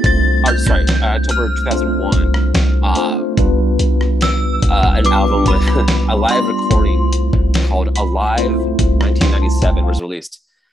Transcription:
<<
  \new Staff \with { instrumentName = "Synth bell" } { \time 4/4 \key d \dorian \tempo 4 = 72 a'''8 g'''4 f'''2 r8 | r4 e'''4 d'''8 b''4 c'''8~ | c'''8 r2. r8 | }
  \new Staff \with { instrumentName = "Synth pluck" } { \time 4/4 \key d \dorian r1 | r1 | r4. b''2~ b''8 | }
  \new Staff \with { instrumentName = "Tine electric piano" } { \time 4/4 \key d \dorian << { r1 | r1 | r2. c'''16 a''16 g''16 f''16 | } \\ { <a c' d' f' c''>4. r8 <a c' d' f' c''>4~ <a c' d' f' c''>16 r16 <a c' d' f' c''>8 | <g b d' f' b'>4. r8 <g b d' f' b'>4~ <g b d' f' b'>16 r16 <g b d' f' d''>8 | <a c' e' f' c''>4. r8 <a c' e' f' c''>4~ <a c' e' f' c''>16 r8. | } >> }
  \new Staff \with { instrumentName = "808-style bass" } { \clef bass \time 4/4 \key d \dorian c,8. c,4.~ c,16 c,8 c,8 r8 | c,8 c,4 c,16 c,8 b,,16 c,4 r8 | c,8. c,4.~ c,16 c,8 c,8 c,8 | }
  \new DrumStaff \with { instrumentName = "Drums" } \drummode { \time 4/4 <hh bd>8 hh16 <bd ss>16 <hh sn>8 hh8 hh8 <hh bd>16 ss16 <hh sn>8 hh8 | <hh bd>8 hh16 ss16 <hh sn>8 <hh bd>16 bd16 hh8 <hh bd>16 ss16 <hh sn>8 hh8 | <hh bd>8 hh16 bd16 <hh sn>8 hh8 hh8 <hh bd>16 ss16 <hh sn>8 <hh bd>8 | }
>>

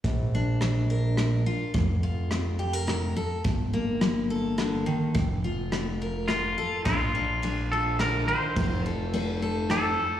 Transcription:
<<
  \new Staff \with { instrumentName = "Clean electric guitar" } { \time 3/4 \key bes \major \tempo 4 = 106 r2. | r2. | r2. | r2 f'4 |
f'4. a'8 bes'8 c''8~ | c''8 r4. a'4 | }
  \new Staff \with { instrumentName = "Steel-string acoustic guitar" } { \time 3/4 \key bes \major << { r8 d'4 bes'4 f'8 | r8 f'4 g'16 bes'8. a'8 | r8 bes4 a'4. | r8 f'4 bes'4 a'8 |
d'8 d'8 d'8 f'4. | f'8 a'8 a'8 a'4. | } \\ { bes,4 f4 bes,4 | f4 c'4 c4 | g,4 g4 d8 ees8 | f4 c'4 c4 |
bes,4 f4 d8 ees8 | f4 c'4 c'4 | } >> }
  \new Staff \with { instrumentName = "Analog synth bass" } { \clef bass \time 3/4 \key bes \major bes,,2. | f,,2. | g,,2. | f,,2. |
bes,,2. | f,,2. | }
  \new DrumStaff \with { instrumentName = "Drums" } \drummode { \time 3/4 <hh bd>4 <hh ss>4 <hh ss>4 | <hh bd>4 <hh ss>4 <hh ss>4 | <hh bd>4 <hh ss>4 <hh ss>4 | <hh bd>4 <hh ss>4 <hh ss>4 |
<bd cymr>4 cymr4 <cymr ss>4 | <bd cymr>4 cymr4 <cymr ss>4 | }
>>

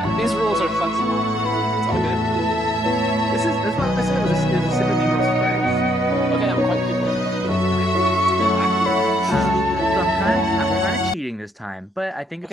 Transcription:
<<
  \new Staff \with { instrumentName = "Flute" } { \time 4/4 \key fis \minor \tempo 4 = 65 cis'''4. b''8 a''2 | gis''4 fis''2 r4 | cis'''4. b''8 a''2 | }
  \new Staff \with { instrumentName = "Violin section" } { \time 4/4 \key fis \minor e''4 fis''4 e''2 | dis''8 e''8 dis''8 cis''8 b'4 cis''8 dis''8 | e''4 fis''4 cis''8 e''8 fis''4 | }
  \new Staff \with { instrumentName = "Viola section" } { \time 4/4 \key fis \minor << { cis''8 b'8 a'4 a'4 cis''4 | b'4 dis''4 dis''4 cis''8 b'8 | a'2. cis''4 | } \\ { e'2 fis'8 e'4. | dis4 dis'4 b8 cis'8 dis'4 | fis'4 e'8 e'8 fis'8 e'4. | } >> }
  \new Staff \with { instrumentName = "Grand piano" } { \time 4/4 \key fis \minor a,,8 <e' b'>8 <b e' b'>8 <e' b'>8 e,8 <e' b'>8 <b e' b'>8 <e' b'>8 | b,,8 <dis cis''>8 <b dis' cis''>8 <dis' cis''>8 fis,8 <dis' cis''>8 <b dis' cis''>8 <dis' cis''>8 | fis,8 <e' cis''>8 <a e' cis''>8 <e' cis''>8 cis,8 <e' cis''>8 <a e' cis''>8 <e' cis''>8 | }
  \new Staff \with { instrumentName = "Cello section" } { \clef bass \time 4/4 \key fis \minor a,1 | b,1 | fis,1 | }
>>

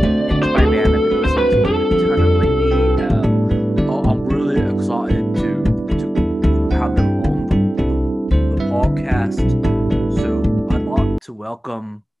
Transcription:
<<
  \new Staff \with { instrumentName = "Lead electric guitar" } { \time 6/8 \key a \minor \tempo 4. = 75 d''8. c''16 a'4~ a'16 c''16 b'8 | a'2~ a'8 r8 | r2. | r2. |
r2. | r2. | r2. | }
  \new Staff \with { instrumentName = "Tine electric piano" } { \time 6/8 \key a \minor << { r2. | r2 g''8 e''8 | r8 b'8 d''4. r8 | r8 b'8 d''4. r8 |
r8 fis''8 g''4. r8 | r8 c''8 e''4 r4 | r8 b'8 d''4 r4 | } \\ { <a c' d' fis' c''>8 <a c' d' fis' d''>8 <a c' d' fis' b'>4 <a c' d' fis' b'>8 <a c' d' fis' c''>8 | <g c' d' f' a'>8 <g c' d' f' a'>8 <g c' d' f' g'>4 <g c' d' f' b'>8 <g c' d' f' a'>8 | <g b d' e' a'>8 <g b d' e' a'>8 <g b d' e' a'>4 <g b d' e' g'>8 <g b d' e' a'>8~ | <g b d' e' a'>8 <g b d' e' a'>8 <g b d' e' b'>4 <g b d' e' a'>8 <g b d' e' a'>8 |
<g c' d' e' a'>8 <g c' d' e' c''>8 <g c' d' e' a'>4 <g c' d' e' a'>8 <g c' d' e' a'>8~ | <g c' d' e' a'>8 <g c' d' e' a'>8 <g c' d' e' b'>4 <g c' d' e' fis'>8 <g c' d' e' a'>8 | <g b d' e' a'>8 <g b d' e' a'>8 <g b d' e' a'>4 <g b d' e' a'>8 <g b d' e' a'>8 | } >> }
  \new Staff \with { instrumentName = "Upright bass" } { \clef bass \time 6/8 \key a \minor d,16 r16 d16 r16 d,16 r16 d,16 r8 d,8 a,,16 | f,16 r16 f16 r16 f,8 c,4 r16 a,16 | a,8 a,8 d8 a,16 r16 d16 r16 g,8 | r8 a,8 d8 a,16 r16 d16 r16 e,16 r16 |
d,8 d,8 g,8 d16 r16 g,16 r16 c,8 | r8 d,8 g,8 d16 r16 g,16 r16 b,,16 r16 | a,,8 a,,8 d,8 a,16 r16 d,16 r16 g,,8 | }
>>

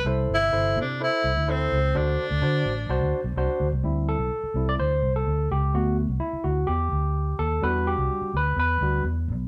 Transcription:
<<
  \new Staff \with { instrumentName = "Tine electric piano" } { \time 4/4 \key d \mixolydian \tempo 4 = 127 << { <e' a' c''>8 r8 <e' a' c''>8 r8 <e' a' c''>8 r8 <e' a' c''>8 r8 | <d' fis' c''>8 r8 <d' fis' c''>8 r8 <d' fis' c''>8 r8 <d' fis' c''>8 r8 | r8 a'4~ a'16 d''16 c''8. a'8. g'8 | r4 e'8 fis'8 g'4. a'8 |
b'8 g'4 b'8 b'4 r4 | } \\ { c4. r2 r8 | d4. r2 r8 | <g c' e'>8 r4 <g c' e'>8 r2 | <a b fis'>8 r2. r8 |
<g d' fis'>4. r4 <g d' fis'>8 r4 | } >> }
  \new Staff \with { instrumentName = "Tenor saxophone" } { \time 4/4 \key d \mixolydian r8 e'4 d'8 e'4 c'4 | d'2. r4 | r1 | r1 |
r1 | }
  \new Staff \with { instrumentName = "Fingered electric bass" } { \clef bass \time 4/4 \key d \mixolydian c,8 g,,8 g,,8 c8. r16 c,16 d,8. cis,8 | d,8 r16 d,16 d8 a,,8 c,16 d,16 r16 b,,16 c,16 r16 d,16 c,16 | d,8. b,,16 r8 c,8 d,8 c,8 d,8 cis,8 | d,8. c,16 r8 d,8 e,8 d,4 ees,8 |
e,8. c,16 r8 d,8 e,8 d,8 e,8 b,,8 | }
>>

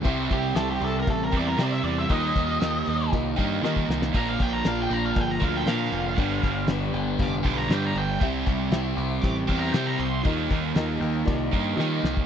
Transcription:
<<
  \new Staff \with { instrumentName = "Lead electric guitar" } { \time 4/4 \key c \major \tempo 4 = 118 r8 g'8 a'16 g'16 a'16 bes'16 a'16 bes'16 d''16 bes'16 d''16 e''16 d''16 e''16 | ees''2 r2 | bes''16 f''16 g''16 bes''16 f''16 g''16 bes''16 f''16 g''16 bes''16 f''16 g''16 f''4~ | f''4 r4 d'''16 r16 d'''16 bes''16 g''16 bes''16 g''8 |
r2 d'''16 r16 d'''16 bes''16 g''16 bes''16 c'''8 | r1 | }
  \new Staff \with { instrumentName = "Honky-tonk piano" } { \time 4/4 \key c \major << { r1 | r2 r8 ees''8 g''8 bes''8 | r1 | r1 |
r1 | r1 | } \\ { <e' g' c'' e''>4 <e' g' c'' e''>4 <e' g' c'' e''>4 <e' g' c'' d''>4 | <f' g' bes' ees''>4 <f' g' bes' ees''>4 <f' g' bes' ees''>4 <f' g' bes' ees''>4 | <d' f' bes' d''>4 <d' f' bes' d''>4 <d' f' bes' d''>4 <d' f' bes' f''>4 | <d' g' b' d''>4 <d' g' b' d''>4 <d' g' b' f''>4 <d' g' b' d''>4 |
<e' g' c'' e''>4 <e' g' c'' e''>4 <e' g' c'' g''>4 <e' g' c'' g''>4 | <f' g' bes' ees''>4 <f' g' bes' ees''>4 <f' g' bes' d''>4 <f' g' bes' ees''>4 | } >> }
  \new Staff \with { instrumentName = "Overdriven electric guitar" } { \time 4/4 \key c \major <c g c' e' g'>8 <c' e' g'>8 <g c' e' g'>8 <c' e' g'>4 <c' e' g'>8 <c g c' e' g'>4 | <ees g bes ees' g'>8 <bes ees' g'>8 <g bes ees' g'>8 <bes ees' g'>4 <bes ees' g'>8 <ees g bes ees' g'>4 | <bes, d f bes d' bes'>8 <f bes d' bes'>8 <f bes d' bes'>8 <f bes d' bes'>4 <f bes d' bes'>8 <bes, d f bes d' bes'>4 | <g, d g b d' g'>8 <g b d' g'>8 <g b d' g'>8 <g b d' g'>4 <g b d' g'>8 <g, d g b d' g'>4 |
<c g c' e' g'>8 <c' e' g'>8 <g c' e' g'>8 <c' e' g'>4 <c' e' g'>8 <c g c' e' g'>4 | <ees g bes ees' g'>8 <bes ees' g'>8 <g bes ees' g'>8 <bes ees' g'>4 <bes ees' g'>8 <ees g bes ees' g'>4 | }
  \new Staff \with { instrumentName = "Overdriven electric guitar" } { \clef bass \time 4/4 \key c \major <c g c'>2~ <c g c'>8 <c g c'>8 <c g c'>4 | <ees bes ees'>2~ <ees bes ees'>8 <ees bes ees'>8 <ees bes ees'>4 | <bes, f bes>2~ <bes, f bes>8 <bes, f bes>8 <bes, f bes>4 | <g, d g>2~ <g, d g>8 <g, d g>8 <g, d g>4 |
<c g c'>2~ <c g c'>8 <c g c'>8 <c g c'>4 | <ees bes ees'>2~ <ees bes ees'>8 <ees bes ees'>8 <ees bes ees'>4 | }
  \new Staff \with { instrumentName = "Picked electric bass" } { \clef bass \time 4/4 \key c \major c,8 c,8 c,8 c,8 a,,8 e,8 c8 e,8 | ees,8 ees,8 ees,8 ees,8 c,8 g,8 ees8 c,8 | bes,,8 bes,,8 bes,,8 bes,,8 g,,8 d,8 bes,8 f,,8 | g,,8 g,,8 g,,8 g,,8 f,,8 b,,8 g,8 g,,8 |
c,8 c,8 c,8 c,8 a,,8 e,8 c8 c,8 | ees,8 ees,8 ees,8 ees,8 c,8 g,8 ees8 c,8 | }
  \new DrumStaff \with { instrumentName = "Drums" } \drummode { \time 4/4 <cymc bd>8 <cymc bd>8 <cymc sn>8 cymc8 <cymc bd>8 <cymc bd>8 <cymc sn>16 sn16 cymc8 | <cymc bd>8 <cymc bd sn>8 <cymc sn>8 cymc8 <cymc bd>8 <cymc bd>8 sn16 bd16 sn16 sn16 | <cymc bd>8 <cymc bd sn>8 <cymc sn>8 cymc8 <cymc bd>8 <cymc bd>8 <cymc sn>8 cymc8 | <cymc bd>8 <cymc bd sn>8 <cymc sn>8 cymc8 <cymc bd>8 <cymc bd>8 <cymc sn>8 cymc8 |
<cymc bd>8 <cymc bd sn>8 <cymc sn>8 cymc8 <cymc bd>8 <cymc bd>8 <cymc sn>16 sn16 cymc8 | <cymc bd>8 <cymc bd sn>8 <cymc sn>8 cymc8 <cymc bd>8 <cymc bd>8 sn8 sn16 bd16 | }
>>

